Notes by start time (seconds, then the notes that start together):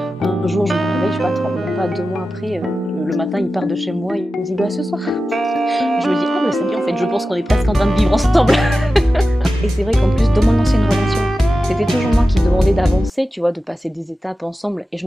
Already playing: B2 E3 A3 D4 F#4 A4
0.21 G#2 F3 A#3 D#4 G4
0.70 D#4
0.94 C4
1.19 C4 D#4
1.56 G#3
1.67 F4
1.92 G4
2.15 G#4
2.62 F#3 B3 E4 A4
3.12 D4
3.37 B3
3.62 D4
4.10 E4
4.34 F#4
4.58 F#3 B3 E4 A4
5.07 A#3 D4 E4 G4 A4
5.31 A#3
5.55 D4
5.80 C4
6.04 D4
6.53 C4 E4
6.77 F#4
6.91 A#3
7.02 G4
7.49 B1 F#3 B3 E4 F#4 A4, kick, closed hi-hat
7.75 B2 D4, kick, closed hi-hat
7.98 B1 D4, kick, closed hi-hat
8.23 A1 B3 F#4, kick, closed hi-hat
8.48 D4, snare, closed hi-hat
8.72 snare, closed hi-hat
8.90 C4
8.96 B1 B3 E4, kick, closed hi-hat
9.21 F#4, closed hi-hat
9.45 A4, snare, closed hi-hat
9.69 closed hi-hat
9.93 G#1 C4 F4 G4 A#4, kick, closed hi-hat
10.18 G#1 D4, kick, closed hi-hat
10.42 G#1 D#4, kick, snare, closed hi-hat
10.66 G#1 C4, kick, closed hi-hat
10.91 D#4 G4, snare, closed hi-hat
11.15 closed hi-hat
11.39 G1 F4, kick, closed hi-hat
11.63 G4, closed hi-hat
11.82 F4
11.87 D#4 G#4, snare, closed hi-hat
12.13 F1, kick, snare, closed hi-hat
12.36 E1 A3 D4 E4 G4 B4, kick, closed hi-hat
12.61 E2, kick, closed hi-hat
12.85 E1 D4, kick, closed hi-hat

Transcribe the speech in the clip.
Un jour, je me réveille, je sais pas, même pas deux mois après, euh, le matin, il part de chez moi, il me dit, bah, ce soir. Et je me dis, ah, bah, ça y est, en fait, je pense qu'on est presque en train de vivre ensemble. Et c'est vrai qu'en plus, dans mon ancienne relation, c'était toujours moi qui demandais d'avancer, tu vois, de passer des étapes ensemble, et je